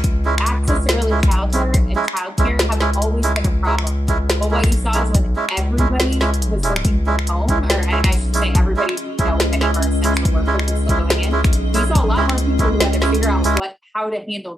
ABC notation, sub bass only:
X:1
M:4/4
L:1/8
Q:"Swing 16ths" 1/4=141
K:C#m
V:1 name="Sub bass" clef=bass
C,,6 B,,,2- | B,,, z2 C,,4- C,, | C,,6 B,,,2- | B,,, z C,,6 |
C,,6 B,,,2- | B,,, z2 C,,4- C,, | C,,6 B,,,2- | B,,, C,,3 C,,3 C,, |]